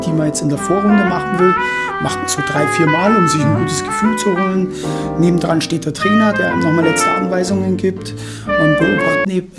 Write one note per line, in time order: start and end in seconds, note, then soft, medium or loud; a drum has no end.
0.00 0.52 G3 medium
0.00 0.52 A3 medium
0.00 0.52 B3 medium
0.00 0.52 C4 medium
0.00 0.52 E4 medium
0.04 0.53 B1 medium
0.04 0.40 A2 medium
0.04 0.40 G3 soft
0.04 0.41 C4 medium
0.04 0.41 E4 medium
0.54 1.03 C2 medium
0.54 0.90 A2 medium
0.54 0.90 G3 medium
0.54 0.90 C4 medium
0.54 0.91 E4 medium
0.54 0.91 G4 medium
0.89 1.03 F#3 medium
0.89 1.03 A3 medium
0.89 1.04 B3 medium
0.89 1.04 C4 medium
0.89 1.09 F4 medium
0.89 1.04 F#4 medium
1.04 1.52 D2 medium
1.04 1.39 D3 soft
1.04 1.40 C4 soft
1.04 1.40 F#4 soft
1.04 1.41 F#4 medium
1.04 1.40 B4 medium
1.39 1.59 A4 loud
1.54 2.02 E2 medium
1.54 1.89 D3 medium
1.54 1.89 C4 medium
1.54 1.89 F#4 medium
1.54 1.89 B4 medium
1.54 1.90 B4 loud
1.89 2.08 G4 medium
2.03 2.51 F#2 medium
2.03 2.38 D3 soft
2.03 2.38 C4 soft
2.03 2.39 F#4 medium
2.03 2.36 F#4 medium
2.03 2.39 B4 medium
2.37 2.57 G4 medium
2.52 3.00 A2 medium
2.52 2.88 D3 medium
2.52 2.88 C4 medium
2.52 2.88 F#4 medium
2.52 2.86 G#4 medium
2.52 2.88 B4 medium
2.87 3.08 B4 loud
3.02 3.50 G2 medium
3.02 3.37 G3 medium
3.02 3.37 B3 soft
3.02 3.37 D4 soft
3.02 3.38 F#4 medium
3.06 3.37 A4 medium
3.38 3.57 D4 medium
3.52 3.82 F#2 medium
3.52 3.86 G3 medium
3.52 3.86 B3 medium
3.52 3.87 D4 medium
3.52 3.87 F#4 medium
3.52 3.89 F#4 medium
3.85 4.06 A4 medium
3.85 muted upright bass stroke soft
4.01 4.49 E2 medium
4.01 4.36 G3 soft
4.01 4.36 B3 soft
4.01 4.36 D4 soft
4.01 4.37 F#4 soft
4.05 4.35 B4 medium
4.36 4.45 G4 medium
4.50 4.98 D2 medium
4.50 4.85 G3 medium
4.50 4.85 B3 medium
4.50 4.85 D4 medium
4.50 4.86 F#4 medium
4.83 5.46 D#3 medium
4.83 5.46 A#3 medium
4.83 5.46 C4 medium
4.83 5.46 D4 medium
4.83 5.46 G4 medium
5.00 5.48 C2 medium
5.00 5.34 C4 medium
5.00 5.35 D#4 medium
5.00 5.35 A#4 medium
5.00 5.35 D5 medium
5.49 5.97 A#1 medium
5.49 5.84 C4 medium
5.49 5.84 D#4 medium
5.49 5.84 A#4 medium
5.49 5.84 D5 medium
5.98 6.46 A1 medium
5.98 6.33 F3 soft
5.98 6.34 A3 soft
5.98 6.34 D#4 soft
5.98 6.34 G4 soft
5.98 6.30 D#5 medium
6.32 6.53 C5 medium
6.48 6.96 G1 medium
6.48 6.83 F3 medium
6.48 6.83 A3 medium
6.48 6.83 D#4 medium
6.48 6.83 G4 medium
6.48 6.82 B4 medium
6.81 7.43 F3 medium
6.81 7.44 A#3 medium
6.81 7.44 C4 medium
6.81 7.44 D4 medium
6.81 7.44 A4 medium
6.81 6.97 A#4 medium
6.97 7.45 A#1 medium
6.97 7.32 A#3 soft
6.97 7.32 D4 soft
6.97 7.32 A4 soft
6.97 7.19 A4 medium
6.97 7.33 C5 medium
7.46 7.95 G1 medium
7.46 7.81 A#3 medium
7.46 7.82 D4 medium
7.46 7.82 A4 medium
7.46 7.82 C5 medium
7.96 8.44 A1 medium
7.96 8.31 A#3 soft
7.96 8.31 D4 soft
7.96 8.31 A4 soft
7.96 8.32 C5 medium
8.45 8.93 C2 medium
8.45 8.80 A#3 medium
8.45 8.81 D4 medium
8.45 8.81 A4 medium
8.45 8.81 C5 medium
8.45 8.77 D5 medium
8.79 9.25 F3 medium
8.79 9.25 B3 medium
8.79 9.25 C#4 medium
8.79 9.25 D4 medium
8.79 9.25 A4 medium
8.79 9.00 C5 loud
8.94 9.25 B1 medium
8.94 9.25 B2 soft
8.94 9.25 A3 medium
8.94 9.25 D4 soft
8.94 9.25 F4 medium
8.99 9.25 C#5 loud